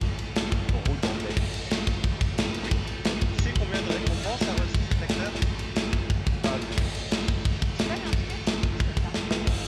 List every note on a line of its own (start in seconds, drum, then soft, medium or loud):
0.01 kick loud
0.01 ride loud
0.19 ride medium
0.36 snare loud
0.36 ride medium
0.52 kick medium
0.52 ride medium
0.69 kick loud
0.69 ride medium
0.85 kick medium
0.85 ride medium
1.03 snare loud
1.03 ride medium
1.20 ride medium
1.29 snare soft
1.37 kick loud
1.37 crash loud
1.54 ride medium
1.71 snare loud
1.71 ride loud
1.87 kick medium
1.87 ride medium
2.04 kick loud
2.04 ride loud
2.21 kick medium
2.21 ride medium
2.38 snare loud
2.38 ride loud
2.54 ride medium
2.63 snare soft
2.71 kick loud
2.71 ride loud
2.87 ride medium
3.05 snare loud
3.05 ride loud
3.21 kick medium
3.21 ride medium
3.38 kick loud
3.38 ride medium
3.55 kick loud
3.55 ride medium
3.74 snare medium
3.90 snare medium
4.07 kick loud
4.07 crash loud
4.23 ride medium
4.40 snare loud
4.40 ride loud
4.58 kick medium
4.58 ride medium
4.75 kick loud
4.75 ride loud
4.91 kick medium
4.91 ride medium
5.09 snare loud
5.09 ride loud
5.25 ride medium
5.35 snare soft
5.42 kick loud
5.42 ride loud
5.59 ride medium
5.76 snare loud
5.76 ride loud
5.93 kick medium
5.93 ride medium
6.10 kick loud
6.10 ride medium
6.27 kick loud
6.27 ride medium
6.43 snare loud
6.43 ride loud
6.62 ride medium
6.71 snare soft
6.78 kick loud
6.78 crash loud
6.95 ride medium
7.11 snare loud
7.11 ride loud
7.28 kick loud
7.28 ride medium
7.45 kick loud
7.45 ride loud
7.62 kick medium
7.62 ride medium
7.79 snare loud
7.79 ride loud
7.96 ride medium
8.05 snare soft
8.13 kick loud
8.13 ride loud
8.30 ride medium
8.46 snare loud
8.46 ride loud
8.63 kick medium
8.63 ride medium
8.80 kick loud
8.80 ride medium
8.97 kick medium
8.97 ride medium
9.14 snare medium
9.31 snare medium
9.47 kick loud
9.47 crash loud
9.64 open hi-hat medium